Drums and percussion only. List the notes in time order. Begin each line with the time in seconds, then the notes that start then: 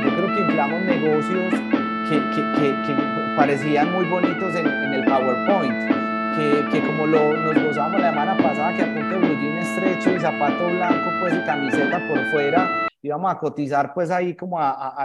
0.07 concert bass drum, snare
0.49 snare
0.90 concert bass drum, snare
1.11 snare
1.32 snare
1.52 snare
1.73 concert bass drum, snare
2.15 snare
2.57 concert bass drum, snare
2.98 snare
3.40 concert bass drum, snare
3.82 snare
4.03 snare
4.23 concert bass drum, snare
4.65 snare
5.07 concert bass drum, snare
5.49 snare
5.90 concert bass drum, snare
6.31 snare
6.52 snare
6.73 concert bass drum, snare
6.94 snare
7.15 snare
7.36 snare
7.56 concert bass drum, snare
7.98 snare
8.39 concert bass drum, snare
8.81 snare
9.23 concert bass drum, snare
9.64 snare
9.86 snare
10.06 concert bass drum, snare
10.48 snare
10.69 snare
10.90 concert bass drum, snare
11.32 snare
11.73 concert bass drum, snare
12.15 snare
12.57 concert bass drum, snare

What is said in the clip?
Yo creo que inflamos negocios que, que, que, que parecían muy bonitos en, en el PowerPoint que, que, como lo, nos gozamos la semana pasada, que apunte blue jean estrecho y zapato blanco, pues, y camiseta por fuera, íbamos a cotizar, pues, ahí como a, a,